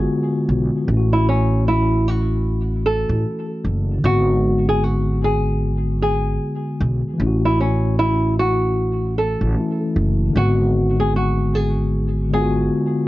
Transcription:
Already playing: D3 G#3 B3 F4 F#4 G#4
0.49 B1
0.84 A1 E3
0.89 A3
0.93 C#4
0.97 F#4
1.13 E4
1.29 C#4
1.68 E4
2.08 F#4
2.86 A4
3.09 A1
3.64 F#1
3.98 D3
4.03 G#1 G#3 F#4
4.07 B3
4.11 F#4
4.69 G#4
4.84 F#4
5.24 G#4
6.02 G#4
6.80 B1
7.13 E3
7.18 A1 A3
7.22 C#4
7.26 F#4
7.45 E4
7.61 C#4
7.99 E4
8.39 F#4
9.18 A4
9.41 A1
9.53 E3 A3
9.58 C#4 E4
9.96 F#1
10.29 D3
10.33 G#1 G#3 F#4
10.38 B3
10.42 F#4
11.00 G#4
11.16 F#4
11.55 G#4
12.29 D3 G#3
12.33 B3 F4 G#4
12.42 F#4

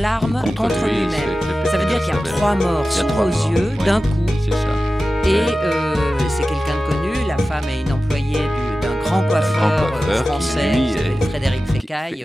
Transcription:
Already playing: F#1
0.21 G#1, high bongo, low bongo, high conga, short guiro, maracas
0.46 high bongo, low conga, short guiro, claves, maracas
0.70 D#4 G#4, cowbell, high conga, long guiro, maracas
0.94 high conga, maracas
1.17 D#4 G#4 A#4, cowbell, high conga, short guiro, claves, maracas
1.41 D#2 D#5, cowbell, high conga, short guiro, maracas
1.64 A#4 D#5, cowbell, high conga, long guiro, maracas
1.89 A#4, high conga, claves, maracas
2.13 C#2 A#4 C#5, cowbell, high conga, short guiro, maracas
2.29 G#4 B4
2.37 G#4, cowbell, high conga, short guiro, maracas
2.45 F#4 A#4
2.60 E4 G#4, cowbell, high conga, long guiro, claves, maracas
2.85 D#5, high conga, maracas
3.08 cowbell, high conga, short guiro, maracas
3.32 G#1 G#4, high conga, short guiro, maracas
3.56 cowbell, high conga, low conga, long guiro, claves, maracas
3.80 F#1 D#4, high conga, maracas
4.03 G#1, cowbell, high conga, short guiro, maracas
4.28 G#4, cowbell, high conga, short guiro, claves, maracas
4.51 D#4 G#4, cowbell, high conga, long guiro, maracas
4.76 high conga, maracas
4.99 D#4 G#4 A#4, cowbell, high conga, short guiro, claves, maracas
5.23 D#2 D#5, cowbell, high conga, short guiro, maracas
5.47 A#4 D#5, cowbell, high conga, long guiro, maracas
5.72 A#4, high conga, claves, maracas
5.95 C#2 A#4 C#5, cowbell, high conga, short guiro, maracas
6.13 G#4 B4
6.19 G#4, cowbell, high conga, short guiro, maracas
6.29 F#4 A#4
6.43 G#4 C#5, cowbell, high conga, long guiro, claves, maracas
6.67 D#4, high conga, maracas
6.91 cowbell, high conga, short guiro, maracas
7.14 C#2 G#4, high conga, short guiro, maracas
7.38 cowbell, high conga, low conga, long guiro, claves, maracas
7.63 D#4, high conga, maracas
7.86 G#1, cowbell, high conga, short guiro, maracas
8.10 G#4, cowbell, high conga, short guiro, claves, maracas
8.34 D#4 G#4, cowbell, high conga, long guiro, maracas
8.58 high conga, maracas
8.82 D#4 G#4 A#4, cowbell, high conga, short guiro, claves, maracas
9.06 G#2 D#5, cowbell, high conga, short guiro, maracas
9.29 A#4 D#5, cowbell, high conga, long guiro, maracas
9.54 A#4, high conga, claves, maracas
9.77 C#2 A#4 C#5, cowbell, high conga, short guiro, maracas
9.93 G#4 B4
10.02 G#4, cowbell, high conga, short guiro, maracas
10.09 F#4 A#4
10.25 E4 G#4, cowbell, high conga, long guiro, claves, maracas
10.49 D#5, high conga, maracas
10.73 cowbell, high conga, short guiro, maracas
10.97 G#1 G#4, high conga, short guiro, maracas
11.21 cowbell, high conga, low conga, long guiro, claves, maracas
11.45 F#1 D#4, high conga, low conga, maracas
11.69 G#1, cowbell, high conga, short guiro, maracas

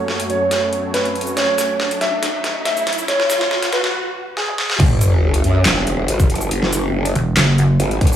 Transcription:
Already playing: F#2 F#3 A3 C#4 C#5, riser
0.08 snare
0.20 closed hi-hat
0.30 C#5, closed hi-hat
0.51 snare, closed hi-hat
0.73 closed hi-hat
0.94 B4, snare, closed hi-hat
1.05 closed hi-hat
1.15 closed hi-hat
1.21 closed hi-hat
1.27 shaker
1.37 C#5, snare, closed hi-hat
1.58 snare, closed hi-hat, shaker
1.80 snare
1.91 closed hi-hat
2.01 E5, snare, closed hi-hat
2.23 snare, closed hi-hat
2.44 snare, closed hi-hat
2.65 E5, snare, closed hi-hat
2.77 closed hi-hat, shaker
2.87 snare, closed hi-hat
2.93 closed hi-hat
2.98 shaker
3.08 C#5, snare, closed hi-hat
3.20 snare
3.30 snare, closed hi-hat, shaker
3.41 snare
3.51 snare
3.63 snare, closed hi-hat
3.73 B4, snare, closed hi-hat
3.84 snare
4.37 G#4, snare
4.48 high tom
4.58 snare
4.70 snare
4.80 F#1, kick, closed hi-hat, crash, sub drop
5.01 closed hi-hat, shaker
5.34 closed hi-hat
5.44 F#2, closed hi-hat
5.65 E1, snare, clap, closed hi-hat
5.87 closed hi-hat
6.08 G#1, closed hi-hat
6.20 kick, closed hi-hat, shaker
6.30 F#1, closed hi-hat
6.35 closed hi-hat
6.41 shaker
6.51 F#1, closed hi-hat
6.63 snare
6.73 closed hi-hat, shaker
7.05 closed hi-hat
7.15 E1, closed hi-hat
7.37 F#1, snare, clap, closed hi-hat
7.58 closed hi-hat
7.80 G#1, closed hi-hat
7.91 closed hi-hat
8.01 F#1, kick, closed hi-hat
8.07 closed hi-hat
8.13 shaker

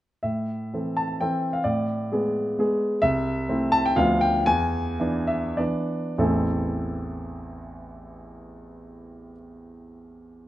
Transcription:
0.23 A2 E5
0.73 E3 C4 A4
0.97 A5
1.21 E3 C4 A4 G5
1.53 F5
1.64 A2 D5
2.12 G#3 B3 G#4
2.59 G#3 B3 G#4
3.02 C2 E5
3.49 A3 C4 E4
3.72 A5
3.86 G5
3.96 D2 F3 B3 D4 F5
4.21 G5
4.46 E2 G#5
5.00 E3 B3 D4
5.27 E5
5.57 E3 B3 D4 D5
6.18 A1 E2 E3 A3 C4 E4 A4

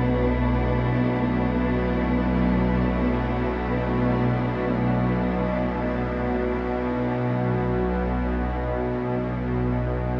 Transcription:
Already playing: B1 B2 A3 B3 D4 E4 B4

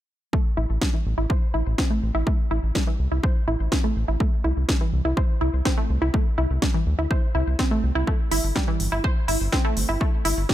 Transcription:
0.33 A3, kick
0.57 A1 E4
0.70 A1
0.81 G3, kick, snare
0.94 E3
1.06 A1
1.18 A1 E4
1.30 C5, kick
1.54 A1 E4
1.66 A1
1.78 C4, kick, snare
1.90 A3
2.03 A1
2.15 A1 E4
2.27 A3, kick
2.51 A1 E4
2.63 A1
2.75 G3, kick, snare
2.87 E3
2.99 C2
3.12 C2 E4
3.23 C5, kick
3.48 A1 E4
3.60 A1
3.72 C4, kick, snare
3.84 A3
3.96 A1
4.08 A1 E4
4.20 A3, kick
4.44 C2 E4
4.57 C2
4.69 G3, kick, snare
4.81 E3
4.93 C2
5.05 C2 E4
5.17 C5, kick
5.41 C2 E4
5.53 C2
5.65 C4, kick, snare
5.78 A3
5.90 C2
6.02 C2 E4
6.14 A3, kick
6.38 C2 E4
6.50 C2
6.62 G3, kick, snare
6.74 E3
6.86 D2
6.99 D2 E4
7.11 C5, kick
7.35 C2 E4
7.47 C2
7.59 C4, kick, snare
7.71 A3
7.83 C2
7.95 C2 E4
8.07 A3, kick
8.31 G1 E4, open hi-hat
8.44 G1
8.56 G3, kick, snare
8.68 E3
8.80 G1, open hi-hat
8.92 G1 E4
9.04 C5, kick
9.28 G1 E4, open hi-hat
9.41 G1
9.52 C4, kick, snare
9.65 A3
9.77 G1, open hi-hat
9.89 G1 E4
10.01 A3, kick
10.25 G1 E4, open hi-hat
10.37 G1
10.49 G3, kick, snare

